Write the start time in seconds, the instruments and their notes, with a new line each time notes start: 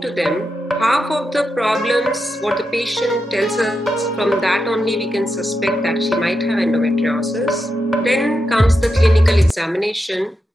Already playing: ambient pad F4 C5 C#5
0.26 low woodblock
0.71 low woodblock
1.38 ambient pad A#3 G#4
1.75 digital synth lead C#5
2.06 low woodblock
2.51 low woodblock
2.97 digital synth lead A#4
3.10 digital synth lead A#4
3.42 digital synth lead G#4
3.86 digital synth lead A#4, low woodblock
4.32 low woodblock
5.67 low woodblock
6.12 low woodblock
7.48 low woodblock
7.93 low woodblock
8.60 sub bass D#2, ambient pad A#3 F#4 D#5, kick
8.83 open hi-hat
8.96 sub bass D#2, digital synth lead C#5
9.05 cross-stick
9.28 sub bass D#2, open hi-hat, low woodblock
9.41 kick, closed hi-hat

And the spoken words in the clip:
to them. Half of the problems, what the patient tells us, from that only we can suspect that she might have endometriosis. Then comes the clinical examination.